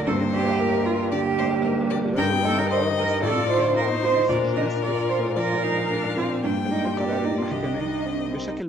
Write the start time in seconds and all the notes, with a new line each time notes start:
0.07 G2 A#3 A4 C5
0.20 G4
0.33 D4 G4
0.47 G4
0.59 A#4
0.73 D4
0.86 F4 G4
0.99 D4
1.12 D3 A#3 G4 D5
1.26 G4
1.38 D4 C5
1.52 G4
1.64 A#4
1.78 D4
1.90 G4 D5
2.04 D4
2.17 G2 D#4 A#4 G5
2.31 G4
2.44 D#4 A4
2.57 G4 A#4
2.70 A#4 C5 D#5
2.83 D#4
2.97 G4 A#4
3.10 D#4
3.23 A2 F4 A4 D5
3.36 F4
3.49 D#4 C5
3.62 F4
3.76 D#4 A#4 C5
3.89 D#4
4.03 F4 C5
4.16 D#4
4.29 A#2 D4 A#4 D5
4.42 F4
4.56 D4 D#5
4.69 F4
4.82 F4 A#4 D5
4.96 D4
5.09 F4 C5
5.23 D4
5.36 F3 F4 A#4 D5
5.50 F4
5.63 D4 D#4 F5
5.77 F4
5.90 D4 A#4
6.03 D4
6.17 C4 F4
6.30 D4
6.44 G2 A#3 D4 G5
6.57 G4
6.71 D4 D#4
6.84 F4 G4
6.97 G4 A#4 D5
7.11 D4
7.24 D#4 G4
7.38 D4 F4
7.51 C2 D4 G4 D#5
7.64 G4
7.77 D#4
7.91 G4
8.05 C4 D4 C5
8.19 D#4
8.32 C4 G4
8.47 D#4